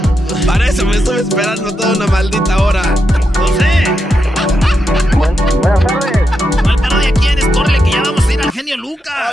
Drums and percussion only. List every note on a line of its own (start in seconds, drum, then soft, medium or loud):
0.04 kick loud
0.04 closed hi-hat soft
0.17 closed hi-hat soft
0.29 closed hi-hat medium
0.42 closed hi-hat medium
0.55 kick loud
0.55 closed hi-hat soft
0.68 closed hi-hat soft
0.80 closed hi-hat medium
0.93 closed hi-hat medium
1.06 closed hi-hat soft
1.18 closed hi-hat soft
1.31 closed hi-hat medium
1.44 closed hi-hat medium
1.56 closed hi-hat soft
1.69 closed hi-hat soft
1.82 closed hi-hat medium
1.95 closed hi-hat medium
2.07 kick loud
2.07 closed hi-hat medium
2.20 closed hi-hat soft
2.33 closed hi-hat medium
2.45 closed hi-hat medium
2.58 kick loud
2.58 closed hi-hat soft
2.71 closed hi-hat soft
2.84 closed hi-hat medium
2.96 closed hi-hat medium
3.09 kick loud
3.09 closed hi-hat medium
3.22 closed hi-hat soft
3.34 closed hi-hat medium
3.47 closed hi-hat medium
3.60 kick loud
3.60 closed hi-hat soft
3.73 closed hi-hat soft
3.85 closed hi-hat medium
3.98 closed hi-hat medium
4.11 kick loud
4.11 closed hi-hat medium
4.23 closed hi-hat soft
4.36 closed hi-hat medium
4.49 closed hi-hat medium
4.61 kick loud
4.61 closed hi-hat soft
4.74 closed hi-hat soft
4.87 closed hi-hat medium
5.00 closed hi-hat medium
5.12 kick loud
5.12 closed hi-hat medium
5.25 closed hi-hat soft
5.38 closed hi-hat medium
5.51 closed hi-hat medium
5.63 kick loud
5.63 closed hi-hat medium
5.76 closed hi-hat soft
5.89 closed hi-hat medium
6.01 closed hi-hat medium
6.14 kick loud
6.14 closed hi-hat soft
6.27 closed hi-hat soft
6.39 closed hi-hat medium
6.52 closed hi-hat medium
6.65 kick loud
6.65 closed hi-hat soft
6.78 closed hi-hat soft
6.90 closed hi-hat medium
7.03 closed hi-hat medium
7.16 kick loud
7.16 closed hi-hat soft
7.28 closed hi-hat soft
7.41 closed hi-hat medium
7.54 closed hi-hat medium
7.67 kick loud
7.67 closed hi-hat soft
7.79 closed hi-hat soft
7.92 closed hi-hat medium
8.05 closed hi-hat medium
8.17 kick loud
8.17 closed hi-hat soft
8.30 closed hi-hat soft
8.43 closed hi-hat medium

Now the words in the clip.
Para eso me estuve esperando toda una maldita hora. José, buenas tardes. ¿cuál parodia quieres? Córrele, que ya vamos a ir al genio Lucas.